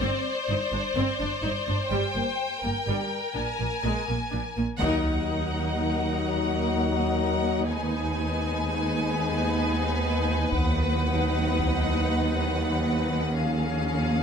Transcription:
Already playing: violin section C5 D5
0.01 double bass section G1, cello section G2, viola section C4
0.49 double bass section G1, cello section G2, viola section D#4
0.73 double bass section G1, cello section G2, viola section D4
0.96 double bass section G1, cello section G2, viola section C4
1.20 double bass section G1, cello section G2, viola section D4
1.43 double bass section G1, cello section G2, viola section D#4
1.68 double bass section G1, cello section G2, viola section D4
1.91 double bass section G1, cello section G2, viola section G3, violin section G5
2.15 double bass section G1, cello section G2, viola section A#3
2.63 double bass section G1, cello section G2, viola section A#3, violin section A#4
2.87 double bass section G1, cello section G2, viola section G3
3.35 double bass section A#1, cello section A#2, viola section D4, violin section G#5
3.59 double bass section A#1, cello section A#2, viola section A#3
3.84 double bass section A#1, cello section A#2, viola section G#3
4.07 double bass section A#1, cello section A#2, viola section A#3
4.32 double bass section A#1, cello section A#2, viola section D4
4.57 double bass section A#1, cello section A#2, viola section A#3
4.80 cello section D#2, double bass section D#2, french horn section F#3 D#4, viola section D#4, violin section A#4 F#5, taiko
7.67 french horn section G#3 B3, violin section B4 G#5
10.52 double bass section D#2, cello section D#2, french horn section F#3, viola section D#4, violin section F#5, taiko
11.59 taiko
13.36 french horn section F3 C#4, viola section C#4, violin section G#4 F5

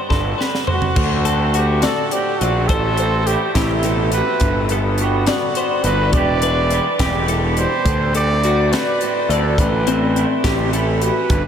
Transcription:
Already playing: clean electric guitar G2 G3 B3 F#4
0.10 picked electric bass G1, clean electric guitar F#4 A4, kick, snare
0.38 clean electric guitar D3 B4, snare
0.55 snare
0.67 clean electric guitar F#4 C5, floor tom
0.73 trumpet F#4
0.82 floor tom
0.96 picked electric bass D2, clean electric guitar D3, kick, crash
1.25 clean electric guitar C4 A4, closed hi-hat
1.54 clean electric guitar A3 F#4, trumpet G4, closed hi-hat
1.82 trumpet A4, clean electric guitar D5, snare, closed hi-hat
1.86 clean electric guitar F#4
2.11 clean electric guitar A2 C5, trumpet G4, closed hi-hat
2.16 clean electric guitar F#4
2.39 picked electric bass A#1, trumpet F#4, clean electric guitar D5, closed hi-hat
2.44 clean electric guitar C4
2.68 picked electric bass A1, trumpet A4, clean electric guitar C5, kick, closed hi-hat
2.72 clean electric guitar A2
2.97 clean electric guitar C4 C5, closed hi-hat
3.27 clean electric guitar A3, trumpet G4, closed hi-hat
3.31 clean electric guitar E4
3.55 picked electric bass A1, clean electric guitar C3 G4, trumpet E4, kick, snare, closed hi-hat
3.83 clean electric guitar B2 A4, closed hi-hat
4.12 clean electric guitar A2 F#4, trumpet B4, closed hi-hat
4.40 picked electric bass G1, clean electric guitar G2, kick, closed hi-hat
4.69 clean electric guitar B3 A4, closed hi-hat
4.98 clean electric guitar G3 B3 F#4, trumpet F#4, closed hi-hat
5.26 clean electric guitar B3 D5, trumpet F#4, snare, closed hi-hat
5.55 clean electric guitar D3 B3 C5, closed hi-hat
5.84 picked electric bass G1, clean electric guitar F#4 D5, trumpet B4, closed hi-hat
6.13 picked electric bass E1, clean electric guitar E3 G3 B4, trumpet D5, kick, closed hi-hat
6.17 clean electric guitar D4 E4 G4
6.42 clean electric guitar D4 B4, closed hi-hat
6.71 clean electric guitar G3 E4, closed hi-hat
6.99 picked electric bass E1, clean electric guitar G4, kick, snare, closed hi-hat
7.28 clean electric guitar B2 D4 A4, closed hi-hat
7.47 clean electric guitar E4
7.57 clean electric guitar G4, trumpet C5, closed hi-hat
7.61 clean electric guitar G4
7.85 picked electric bass D2, clean electric guitar D3, kick, closed hi-hat
8.15 clean electric guitar C4 A4, trumpet D5, closed hi-hat
8.44 clean electric guitar A3 F#4, closed hi-hat
8.73 clean electric guitar A4 D5, trumpet B4, snare, closed hi-hat
9.01 clean electric guitar A2 F#4 C5, closed hi-hat
9.29 picked electric bass D2, clean electric guitar F#4 D5, trumpet A4, closed hi-hat
9.58 picked electric bass A1, clean electric guitar A2 C5, trumpet B4, kick, closed hi-hat
9.87 clean electric guitar C4, closed hi-hat
10.16 clean electric guitar A3 E4, closed hi-hat
10.44 picked electric bass A1, clean electric guitar G4, kick, snare, closed hi-hat
10.73 clean electric guitar E3 E4 A4, closed hi-hat
11.01 clean electric guitar F#4, trumpet B4, closed hi-hat
11.30 picked electric bass G1, clean electric guitar G2, kick, closed hi-hat

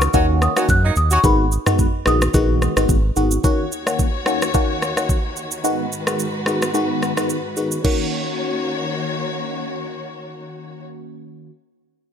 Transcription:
Already playing: marimba C#6
0.01 cross-stick, shaker
0.14 analog synth bass D#2, fm electric piano D#3 A#3 C#4 F#4, horn section C#4 D#4 F#4, kick, shaker
0.42 marimba D#6, cross-stick, shaker
0.56 fm electric piano D#3 A#3 C#4 F#4, horn section C#4 D#4 F#4, cross-stick, shaker
0.69 analog synth bass F#2, marimba F#6, kick, shaker
0.84 horn section F#3 A#3 D#4
0.96 analog synth bass D#2, marimba D#6, shaker
1.11 horn section C#4 D#4 F#4, marimba C#6, shaker
1.24 analog synth bass G#1, fm electric piano D#3 G#3 B3 F#4, marimba B5, kick, shaker
1.52 shaker
1.66 fm electric piano D#3 G#3 B3 F#4, cross-stick, mid tom, shaker
1.79 kick, shaker
2.06 analog synth bass A#1, fm electric piano D#3 G#3 B3 F#4, marimba D#6, cross-stick, shaker
2.22 cross-stick, shaker
2.34 analog synth bass A#1, fm electric piano D#3 G#3 B3 F#4, kick, shaker
2.62 cross-stick, shaker
2.76 analog synth bass G#1, fm electric piano D#3 G#3 B3 F#4, cross-stick, shaker
2.89 analog synth bass G#1, kick, shaker
3.16 analog synth bass G#1, fm electric piano D#3 G#3 B3 F#4, shaker
3.31 shaker
3.44 string section D#2 D#3 F#4 C#5, fm electric piano D#3 A#3 C#4 F#4, kick, shaker
3.72 shaker
3.86 fm electric piano D#3 A#3 C#4 F#4, cross-stick, shaker
3.99 kick, shaker
4.26 fm electric piano D#3 A#3 C#4 F#4, cross-stick, shaker
4.42 cross-stick, shaker
4.54 fm electric piano D#3 A#3 C#4 F#4, kick, shaker
4.82 cross-stick, shaker
4.96 fm electric piano D#3 A#3 C#4 F#4, cross-stick, shaker
5.09 kick, shaker
5.37 shaker
5.51 shaker
5.64 string section G#2 F#4 B4, fm electric piano D#3 G#3 B3 F#4, shaker
5.92 shaker
6.07 fm electric piano D#3 G#3 B3 F#4, cross-stick, shaker
6.19 shaker
6.46 fm electric piano D#3 G#3 B3 F#4, cross-stick, shaker
6.62 cross-stick, shaker
6.74 fm electric piano D#3 G#3 B3 F#4, shaker
7.03 cross-stick, shaker
7.17 fm electric piano D#3 G#3 B3 F#4, cross-stick, shaker
7.30 shaker
7.57 fm electric piano D#3 G#3 B3 F#4, shaker
7.71 shaker
7.84 fm electric piano D#3 A#3 C#4 F#4, string section D#3 A#3 F#4 C#5, kick, crash

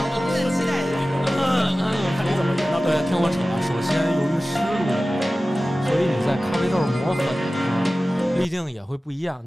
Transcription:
Already playing: analog synth bass D#2, analog synth pad C#3 F#3 A#3 D#4, clean electric guitar D#3 F#3 C#4 A#4, overdriven electric guitar C#4 D#4 A#4
0.27 analog synth bass D#2, clean electric guitar D#4, felt piano C5, ride
0.59 overdriven electric guitar F#3 C#4, clean electric guitar F#3, felt piano A#4, kick, ride
0.63 overdriven electric guitar D#4 A#4
0.93 analog synth bass D#2, clean electric guitar A#4, kick, ride
1.27 analog synth bass C#2, clean electric guitar C#4, felt piano C#5, snare, ride, tambourine
1.59 analog synth bass C#2, clean electric guitar D#4, kick, ride
1.92 analog synth bass D#2, overdriven electric guitar D#3 F#3 C#4 D#4 A#4, clean electric guitar D#3, analog synth pad F4, ride
2.24 clean electric guitar C#4, overdriven electric guitar C#4 D#4 A#4, ride
2.58 clean electric guitar A#4, felt piano D#5, snare, ride, tambourine
2.91 analog synth bass C#2, clean electric guitar D#4, ride
3.22 analog synth bass D#2, overdriven electric guitar F#3 C#4, clean electric guitar F#3, felt piano C#5, synth texture A#5, kick, ride
3.27 overdriven electric guitar D#4 A#4
3.57 clean electric guitar A#4, kick, ride
3.89 clean electric guitar C#4, felt piano D#5, snare, ride, tambourine
4.23 clean electric guitar D#4, kick, ride
4.55 analog synth bass G#1, overdriven electric guitar G#2 D#3 F#3 C#4 D#4 A#4, clean electric guitar G#2, analog synth pad C#3 G#3 A#3 F#4, felt piano F5, synth texture G#5, kick, ride
4.88 overdriven electric guitar F#3 C#4 D#4 A#4, clean electric guitar C#4, felt piano D#5, ride
5.05 analog synth bass G#1
5.20 clean electric guitar A#4, felt piano C#5, snare, ride, tambourine
5.55 analog synth bass G#1, clean electric guitar D#4, ride
5.86 overdriven electric guitar F#3 C#4, clean electric guitar F#3, felt piano C5, synth texture C6, kick, ride
5.91 overdriven electric guitar D#4 A#4
6.21 analog synth bass G#1, clean electric guitar A#4, kick, ride
6.53 analog synth bass F#1, clean electric guitar C#4, felt piano A#4, snare, ride, tambourine
6.86 analog synth bass C#2, clean electric guitar D#4, kick, ride
7.19 analog synth bass D#2, overdriven electric guitar D#3 F#3 C#4 D#4 A#4, clean electric guitar D#3, analog synth pad F#3 A#3 D#4, felt piano C#5, ride
7.52 clean electric guitar C#4, overdriven electric guitar C#4 D#4 A#4, ride
7.84 clean electric guitar A#4, synth texture G#5, snare, ride, tambourine
8.18 analog synth bass C#2, clean electric guitar D#4, felt piano C5, ride

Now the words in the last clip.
我们现在期待一下。对对对 看你怎么圆到对，听我扯啊。首先，由于湿度的不同，哦所以你在咖啡豆磨粉的时候，粒径也会不一样。